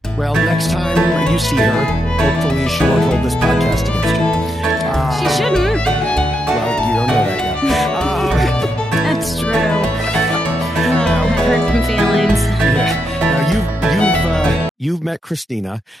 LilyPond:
<<
  \new Staff \with { instrumentName = "Fiddle" } { \time 4/4 \key a \major \tempo 4 = 196 r2 r8 cis''8 a'8 b'8 | cis''8 b'8 a'8 gis'8 a'8 b'8 cis''8 d''8 | e''8 d''8 cis''8 a'8 gis'8 a'8 b'8 c''8 | cis''8 d''8 b'8 a'4. r4 |
r8 gis'8 b'8 cis''8 d''8 e''8 fis''8 gis''8 | fis''8 gis''8 a''8 bes''8 a''8 gis''8 fis''8 e''8 | fis''8 d''8 b'8 cis''8 d''8 fis'8 a'8 d''8 | cis''8 a'8 r4. d''8 cis''8 b'8 |
cis''8 e''8 fis''8 d''8 cis''8 e'8 a'8 cis''8 | b'8 c''8 cis''8 d''8 e''2~ | e''4 r8 fis''8 e''8 cis''4. | r4. fis''8 e''8 cis''4. | }
  \new Staff \with { instrumentName = "Mandolin" } { \time 4/4 \key a \major r4 <a e' cis'' a''>8 r4. <a e' cis'' a''>8 r8 | r4 <a e' cis'' a''>8 r4. <a e' cis'' a''>8 r8 | r4 <b e' b' gis''>8 r4. <b e' b' gis''>8 r8 | r4 <a e' cis'' a''>8 r4. <a e' cis'' a''>8 r8 |
r4 <a fis' d'' fis''>8 r4. <a fis' d'' fis''>8 r8 | r4 <a fis' d'' fis''>8 r4. <a fis' d'' fis''>8 r8 | r4 <a fis' d'' fis''>8 r4. <a fis' d'' fis''>8 r8 | r4 <a e' cis'' a''>8 r4. <a e' cis'' a''>8 r8 |
r4 <a e' cis'' a''>8 r4. <a e' cis'' a''>8 r8 | r4 <b e' b' gis''>8 r4. <b e' b' gis''>8 r8 | r4 <a e' cis'' a''>8 r4. <a e' cis'' a''>8 r8 | r4 <a e' cis'' a''>8 r4. <a e' cis'' a''>8 r8 | }
  \new Staff \with { instrumentName = "Five-string banjo" } { \time 4/4 \key a \major r1 | r1 | r1 | r1 |
r1 | r1 | r1 | r1 |
a8 e'8 a'8 a8 a'8 a8 e'8 a'8 | e'8 e'8 b8 e'8 e'8 b8 e'8 b8 | a4 a8 e'8 cis'8 e'8 a8 a'8 | cis'8 e'8 a8 e'8 cis'8 a8 e'8 a8 | }
  \new Staff \with { instrumentName = "Steel-string acoustic guitar" } { \time 4/4 \key a \major << { r4 <e a cis' e'>8 <cis' e'>8 r4 <e a cis' e'>8 <cis' e'>8 | r4 <e a cis' e'>8 <cis' e'>8 r4 <e a cis' e'>8 <cis' e'>8 | r4 <e gis b e'>8 <b e'>8 r4 <e gis b e'>8 <b e'>8 | r4 <e a cis' e'>8 <cis' e'>8 r4 <e a cis' e'>4 |
r4 <d a d' fis'>4 r4 <d a d' fis'>8 <d' fis'>8 | r4 <d a d' fis'>4 r4 <d a d' fis'>8 <d' fis'>8 | r4 <d a d' fis'>8 <d' fis'>8 r2 | r4 <e a cis' e'>4 r4 <e a cis' e'>8 <cis' e'>8 |
r4 <e a cis' e'>8 <cis' e'>8 r4 <e a cis' e'>8 <cis' e'>8 | r4 <e gis b e'>8 <b e'>8 r4 <e gis b e'>8 <b e'>8 | r4 <e a cis' e'>8 <cis' e'>8 r4 <e a cis' e'>4 | r4 <e a cis' e'>8 <cis' e'>8 r4 <e a cis' e'>4 | } \\ { a,2 e,2 | a,2 e,2 | e,2 b,2 | a,2 e,2 |
d2 a,2 | d2 a,2 | d2 cis4 b,4 | a,2 e,2 |
a,2 e,2 | e,2 b,2 | a,2 e,2 | a,2 e,2 | } >> }
  \new Staff \with { instrumentName = "Upright bass" } { \clef bass \time 4/4 \key a \major a,,2 e,,2 | a,,2 e,,2 | e,,4 d,4 cis,4 b,,4 | a,,2 e,2 |
d,2 a,,2 | d,2 a,,2 | d,4 d,4 cis,4 b,,4 | a,,2 e,,2 |
a,,2 e,,2 | e,,2 b,,2 | a,,2 e,,2 | a,,2 e,,2 | }
>>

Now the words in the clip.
Well, next time you see her, hopefully she won't hold this podcast against you. Um, she shouldn't. Well, you don't know that yet. Um, That's true. Oh, I've heard some feelings. Yeah. Now you've you've uh, you've met Christina.